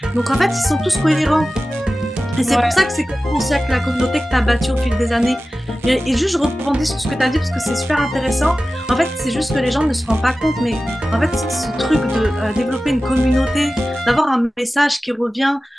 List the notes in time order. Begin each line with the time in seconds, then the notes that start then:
0.03 G2 A#4, cowbell, high conga, long guiro
0.18 A#4
0.33 A#2 A#3 C#4 G4, high conga, short guiro
0.49 F5, short guiro
0.64 G2 G5, cowbell, high conga, long guiro
0.79 D#5, high conga
0.94 C#3 A#3 C#4 G4, high conga, low timbale, short guiro
1.10 C#5, short guiro
1.25 G2 C#5, cowbell, high conga, long guiro
1.40 D#5, low conga
1.55 A#2 A#3 C#4 A#4, high conga, short guiro
1.71 C#5, short guiro
1.86 G2 C5, cowbell, high conga, long guiro
2.03 high conga
2.17 G2 A#3 C#4 D#4 A#4, low conga, low timbale, short guiro
2.33 low conga, short guiro
2.48 F2, cowbell, high conga, long guiro
2.62 F5
2.72 G5
2.77 F2 C4 F4 G#4 G#5, high conga, short guiro
2.93 A#5, short guiro
3.08 C2 G#5, cowbell, high conga, long guiro
3.24 C4 F4 G#4 C6
3.35 A5
3.39 C2 C4 F4 A#4 A#5, high conga, low timbale, short guiro
3.54 F5, short guiro
3.69 F2, cowbell, high conga, long guiro
4.00 F2 C4 F4 A#4, high conga, short guiro
4.15 short guiro
4.30 C2, cowbell, high conga, long guiro
4.45 C4 F4 G4
4.61 C2 C4 F4 G#4, high conga, low conga, short guiro
4.76 C5, high conga, short guiro
4.90 D#2 D#5, cowbell, high conga, long guiro
5.06 F5
5.17 E5
5.22 D#2 A#3 D#4 G4 F5, high conga, short guiro
5.38 short guiro
5.53 A#1, cowbell, high conga, long guiro
5.68 A#3 D#4 A#4
5.83 A#1 A#3 D#4 F4, high conga, short guiro
5.98 short guiro
6.13 D#2, cowbell, high conga, long guiro
6.43 D#2 A#3 D#4 F4, high conga, short guiro
6.59 high timbale, short guiro
6.73 A#1, cowbell, high conga, high timbale, long guiro
6.89 A#3 D#4 G4
7.05 A#1 A#3 D#4 G4, high conga, low conga, low timbale, short guiro
7.20 C5, low timbale, short guiro
7.35 F2 D#5, cowbell, high conga, long guiro
7.51 F5
7.62 F2 E5
7.66 C4 F4 G#4 F5, high conga, short guiro
7.82 short guiro
7.92 B5
7.96 C2 C6, cowbell, high conga, long guiro
8.11 C4 F4 A#4 A#5
8.27 C2 C4 F4 G#4 G#5, high conga, short guiro
8.42 F5, high conga, short guiro
8.58 F2 D#5, cowbell, high conga, long guiro
8.73 C5
8.89 F2 C4 F4 G4, high conga, short guiro
9.04 short guiro
9.19 C2, cowbell, high conga, long guiro
9.34 C4 F4 G4
9.49 C2 C4 F4 G#4, high conga, low conga, short guiro
9.66 short guiro
9.80 D#2, cowbell, high conga, long guiro
10.10 D#2 A#3 D#4 G4, high conga, short guiro
10.27 short guiro
10.36 B5
10.41 A#1 C6, cowbell, high conga, long guiro
10.55 A#3 D#4 A#4 A#5, high conga
10.71 A#1 A#3 D#4 G4 A#5, high conga, short guiro
10.86 F5, high conga, short guiro
11.01 F2 D#5, cowbell, high timbale, long guiro
11.13 high timbale
11.17 F4
11.32 F2 C4 F4 G#4, high conga, high timbale, short guiro
11.43 high timbale
11.48 short guiro
11.53 low timbale
11.63 C2, cowbell, high conga, low timbale, long guiro
11.74 low timbale
11.78 C4 F4 G4 A#4
11.84 low timbale
11.93 C2 C4 F4 G#4, high conga, low conga, short guiro
12.09 G#4, short guiro
12.14 low timbale
12.25 F2, cowbell, high conga, long guiro
12.42 C5
12.55 F2 C4 F4 G#4, high conga, short guiro
12.71 A#4, short guiro
12.85 C2 C5, cowbell, high conga, long guiro
13.01 C4 F4 G#4 C5
13.16 C2 C4 F4 G#4, high conga, short guiro
13.31 D#5, short guiro
13.47 F2, cowbell, high conga, long guiro
13.63 F5
13.77 F2 C4 F4 G4, high conga, short guiro
13.93 F5, short guiro
14.08 C2, cowbell, high conga, long guiro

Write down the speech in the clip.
Donc, en fait, ils sont tous cohérents. Et c'est pour ça que c'est pensé avec la communauté que tu as bâtie au fil des années. Et, juste, je rebondis sur ce que tu as dit parce que c'est super intéressant. En fait, c'est juste que les gens ne se rendent pas compte, mais en fait, ce truc de euh, développer une communauté, d'avoir un message qui revient